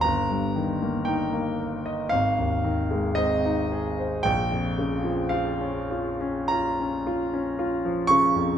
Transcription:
<<
  \new Staff \with { instrumentName = "Grand piano" } { \time 4/4 \key bes \dorian \tempo 4 = 56 bes''4 g''4 f''4 ees''4 | g''4 f''4 bes''4. des'''8 | }
  \new Staff \with { instrumentName = "Grand piano" } { \time 4/4 \key bes \dorian g,,16 g,16 ees16 bes16 ees'16 bes16 bes'16 ees''16 aes,,16 ees,16 ees16 aes16 c'16 ees'16 aes'16 c''16 | bes,,16 f,16 des16 f16 f'16 des'16 f'16 des'16 f'16 des'16 f'16 des'16 f'16 f16 des16 f,16 | }
>>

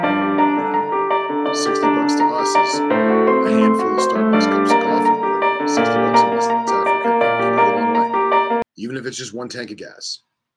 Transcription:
<<
  \new Staff \with { instrumentName = "Grand piano" } { \time 4/4 \key g \minor \tempo 4 = 84 d''16 g'16 <d'' bes''>16 d16 bes''16 g'16 <d'' bes''>16 d16 d''16 g'16 <d'' bes''>16 d16 bes''16 g'16 <d'' bes''>16 d16 | c''16 fis'16 <c'' c'''>16 a16 c'''16 fis'16 <c'' c'''>16 a16 d''16 g'16 <d'' bes''>16 d16 bes''16 g'16 <d'' bes''>16 d16 | d''16 g'16 <d'' bes''>16 bes16 bes''16 g'16 <d'' bes''>16 bes16 d''16 g'16 <d'' bes''>16 bes16 bes''16 g'16 <d'' bes''>16 bes16 | }
  \new Staff \with { instrumentName = "Grand piano" } { \clef bass \time 4/4 \key g \minor g,8 d'8 r4 d8 d'8 r4 | a,8 c'8 r4 g,8 bes8 r4 | bes,8 bes8 r4 bes,8 bes8 r4 | }
>>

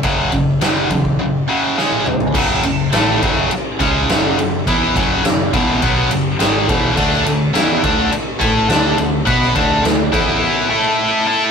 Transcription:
<<
  \new Staff \with { instrumentName = "Distorted electric guitar" } { \clef bass \time 4/4 \key fis \minor \tempo 4 = 104 <fis, cis fis>8 <fis, cis>8 <fis, cis fis>8 <fis, cis>8 <fis, cis>8 <fis, cis fis>8 <cis gis cis'>8 <cis gis>8 | <fis, cis fis>8 <fis, cis>8 <a, e a>8 <fis, cis fis>8 r8 <cis gis cis'>8 <fis, cis fis>8 <fis, cis>8 | <e b e'>8 <fis, cis fis>8 <fis, cis>8 <e, b, e>8 <b, fis b>8 <fis, cis>8 <gis, dis gis>8 <e, b, e>8 | <d a d'>8 <d a>8 <e b e'>8 <d a d'>8 r8 <a e' a'>8 <d a d'>8 <d a>8 |
<b fis' b'>8 <d a d'>8 <d a>8 <e b e'>4 <a e' a'>4 <a e' a'>8 | }
  \new Staff \with { instrumentName = "Picked electric bass" } { \clef bass \time 4/4 \key fis \minor fis,,8 fis,,8 fis,,8 e,8 r2 | fis,,8 fis,,8 a,,8 fis,,8 r8 cis,8 fis,,8 fis,,8 | e,8 fis,,8 fis,,8 e,,8 b,,8 fis,,8 gis,,8 e,,8 | d,8 d,8 e,8 d,8 r8 a,8 d,8 d,8 |
b,8 d,8 d,8 e,8 r2 | }
  \new DrumStaff \with { instrumentName = "Drums" } \drummode { \time 4/4 <bd cymr>8 <bd cymr>8 <cymr sn>8 <bd cymr>16 bd16 r4 sn16 tommh16 toml16 tomfh16 | <cymc bd>8 cymr8 <cymr sn>8 <bd cymr>8 cymr8 <bd cymr>8 <cymr sn>8 cymr8 | <bd cymr>8 <bd cymr>8 <cymr sn>8 <bd cymr>8 <bd cymr>8 cymr8 <cymr sn>8 <bd cymr>8 | <cymc bd>16 sn16 cymr8 <cymr sn>8 <bd cymr>8 cymr8 <bd cymr>8 <cymr sn>8 cymr8 |
<bd cymr>16 sn16 <bd cymr>8 <cymr sn>8 <bd cymr>8 r4 r4 | }
>>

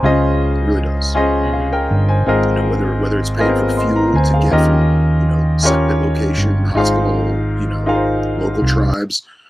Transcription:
<<
  \new Staff \with { instrumentName = "Grand piano" } { \time 6/8 \key aes \major \tempo 4. = 54 << { aes''16 r4. r16 <aes' f''>16 <bes' g''>8 <c'' aes''>16~ | <c'' aes''>16 r4. r16 <ees'' c'''>16 bes''16 <c'' aes''>16 <aes' f''>16~ | <aes' f''>16 r2 r8. | r2. | } \\ { <des' f' aes' c'' ees''>4 r8 <des' f' aes' c'' ees''>4 r8 | <c' f' aes' bes' ees''>4 r8 <ces' c' f' aes' bes' ees''>4 r8 | <des' f' g' bes' ees''>4 r8 <des' f' g' bes' des''>4 r8 | <ees' f' aes' c'' f''>4 r8 <ees' f' aes' bes' c'' f''>4 r8 | } >> }
  \new Staff \with { instrumentName = "Grand piano" } { \clef bass \time 6/8 \key aes \major des4. r4. | aes,4. r4. | ees4. r4. | aes,4. r4. | }
  \new Staff \with { instrumentName = "Fingered electric bass" } { \clef bass \time 6/8 \key aes \major des,2~ des,8 g,,8 | aes,,2~ aes,,8 d,8 | ees,2~ ees,8 g,,8 | aes,,2~ aes,,8 c,8 | }
>>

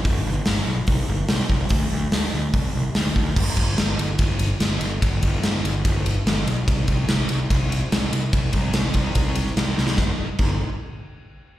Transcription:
<<
  \new Staff \with { instrumentName = "Picked electric bass" } { \clef bass \time 4/4 \key c \lydian \tempo 4 = 145 g,,8 g,,8 g,,8 b,,8 c,8 g,,8 c,8 c,8 | d,8 d,8 d,8 d,8 c,8 c,8 d,8 d,8 | g,,8 g,,8 g,,8 g,,8 g,,4 g,,8 g,,8 | g,,8 g,,8 g,,8 g,,8 g,,4 g,,8 b,,8 |
c,8 c,8 c,8 c,8 c,4 c,8 c,8 | c,8 c,8 c,8 c,8 c,4 c,8 c,8 | g,,8 r8 g,,8 r2 r8 | }
  \new DrumStaff \with { instrumentName = "Drums" } \drummode { \time 4/4 <hho bd>4 <hho sn>4 <hho bd>4 <hho sn>8 bd8 | <hho bd>4 <hho sn>4 <hho bd>4 <hho sn>8 bd8 | <cymc bd>8 <bd cymr>8 <cymr sn>8 cymr8 <bd cymr>8 cymr8 <cymr sn>8 cymr8 | <bd cymr>8 <bd cymr>8 <cymr sn>8 cymr8 <bd cymr>8 cymr8 <cymr sn>8 cymr8 |
<bd cymr>8 <bd cymr>8 <cymr sn>8 cymr8 <bd cymr>8 cymr8 <cymr sn>8 cymr8 | <bd cymr>8 <bd cymr>8 <cymr sn>8 <bd cymr>8 <bd cymr>8 cymr16 sn16 <cymr sn>8 sn16 sn16 | <bd sn>4 <cymc bd>4 r4 r4 | }
>>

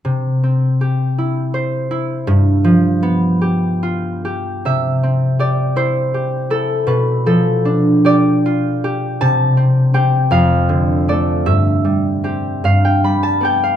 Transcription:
\new Staff \with { instrumentName = "Harp" } { \time 6/8 \key c \major \tempo 4. = 52 << { r2. | r2. | e''4 d''8 c''4 a'8 | b'8 a'4 d''4. |
a''4 g''8 f''4 d''8 | e''4. f''16 g''16 b''16 a''16 g''16 f''16 | } \\ { c8 c'8 g'8 e'8 c''8 e'8 | g,8 f8 b8 g'8 f'8 g'8 | c8 c'8 g'8 e'8 g'8 e'8 | b,8 f8 d'8 g'8 f'8 g'8 |
c8 c'8 <c' g'>8 f,8 d8 <a a'>8 | g,8 g8 <c' g'>8 g,8 g8 <b g'>8 | } >> }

